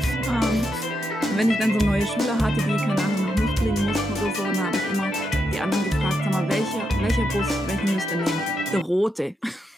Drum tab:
HH |xxxxxxxxx|xxxxxxxxx|xxxxxxxxx|xxxxxxxxx|
SD |--oo--o--|--o---o--|--oo--o-o|--o---o--|
BD |o--------|o--o----o|o--------|o--o----o|

HH |xxxxxxxxx|
SD |--o---o--|
BD |o--------|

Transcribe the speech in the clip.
ähm, wenn ich dann so neue Schüler hatte, die, keine Ahnung, nach Nussblingen mussten oder so, dann habe ich immer die anderen gefragt, sag mal, welcher, welcher Bus, welchen müsst ihr nehmen? Der rote.